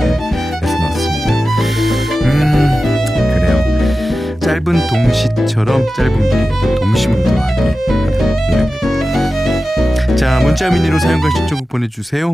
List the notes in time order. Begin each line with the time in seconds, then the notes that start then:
Already playing: B1
0.00 B2 F#3 A3 D#4 F#4 B4 D#5
0.18 A3 D#4 F#4 A5
0.31 E2 E3 G3 B3 D4 E4 G4 B4 G5
0.52 F#5
0.62 E3 G3 B3 D4 E4 G4 B4 A5
0.81 B3 D4 G4
0.94 E3 G3 B3 D4 E4 G4 B4 G5
1.13 B3 D4 G4
1.25 A1 E3 G3 C4 E4 A4 A5
1.47 B5
1.57 E3 G3 C4 E4 A4 C6
1.75 C4 E4 A4
1.90 E3 G3 C4 E4 A4
2.08 C4 E4 A4 D5
2.20 E1 E3 G3 B3 D4 E4 G4 B4
2.42 F#5
2.52 G1 E3 G3 B3 D4 E4 G4 B4
2.70 B3 D4 G4
2.83 A1 E3 G3 B3 D4 E4 G4 B4 E5
3.02 B3 D4 G4
3.15 B1 B2 F#3 A3 D#4 F#4 B4 D#5
3.46 B2 F#3 A3 D#4 F#4 B4
3.65 A3 D#4 F#4
3.79 B2 F#3 A3 D#4 F#4 B4
3.97 A3 D#4 F#4
4.09 E2 E3 G3 B3 D4 E4 G4 B4
4.41 E3 G3 B3 D4 E4 G4 B4
4.72 E3 G3 B3 D4 E4 G4 B4 G5
4.94 E5
5.04 A1 E3 G3 C4 E4 A4 D#5
5.36 E3 G3 C4 E4 A4
5.67 E3 G3 C4 E4 A4 C5
5.87 B4
5.99 F#1 C3 E3 F#3 A3 C4 E4 F#4 A4
6.18 C5
6.31 C3 E3 F#3 A3 C4 E4 F#4 A4 D#5
6.52 B4
6.61 C3 E3 F#3 A3 C4 E4 F#4 A4 C5
6.82 B4
6.93 B1 B2 D#3 F#3 A3 B3 D#4 F#4 A4
7.13 C5
7.24 B2 D#3 F#3 A3 B3 D#4 F#4 A4 D#5
7.36 F#5
7.49 E5
7.57 B2 D#3 F#3 A3 B3 D#4 F#4 A4 D#5
7.75 C5
7.87 F#1 B2 D#3 F#3 A3 B3 D#4 F#4 A4 B4
8.08 C5
8.19 B2 D#3 F#3 A3 B3 D#4 F#4 A4 D#5
8.38 E5
8.51 B2 D#3 F#3 A3 B3 D#4 F#4 A4 D#5
8.69 D5
8.82 F#1 C#3 E3 F#3 A#3 C#4 E4 F#4 A#4 C#5
9.01 E5
9.13 C#3 E3 F#3 A#3 C#4 E4 F#4 A#4 F#5
9.33 D#5
9.45 C#3 E3 F#3 A#3 C#4 E4 F#4 A#4 E5
9.65 D#5
9.76 B1 B2 D#3 F#3 A3 B3 D#4 F#4 A4
10.08 B2 D#3 F#3 A3 B3 D#4 F#4 A4
10.27 E5
10.40 B2 D#3 F#3 A3 B3 D#4 F#4 A4 D#5
10.59 F#5
10.71 E2 E3 G3 B3 F#4 G5
10.90 G#5
11.02 E3 G3 B3 F#4 A5
11.22 B5
11.34 E3 G3 B3 F#4 A5
11.54 G5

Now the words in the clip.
예. 해서 넣었습니다. 음, 그래요. 짧은 동시처럼 짧은 길이에도 동심으로 돌아가게 하는 노래입니다. 자, 문자 미니로 사용과 신청곡 보내주세요.